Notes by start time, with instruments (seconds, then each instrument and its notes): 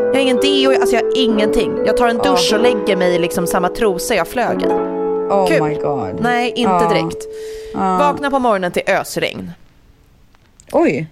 Already playing: upright piano A2 A3 C4 G4 B4, vibraphone B4
0.37 vibraphone G4
0.95 vibraphone A4
1.30 upright piano B2 B3 C#4
1.35 upright piano A4 C#5
1.40 upright piano D4
1.77 vibraphone B4
2.49 upright piano G#3 D#4
2.56 upright piano F#4 G#4
2.63 upright piano B4
4.48 upright piano F#3
4.56 upright piano C#4
4.62 upright piano E4, vibraphone A4
4.70 upright piano G#5
4.77 upright piano A4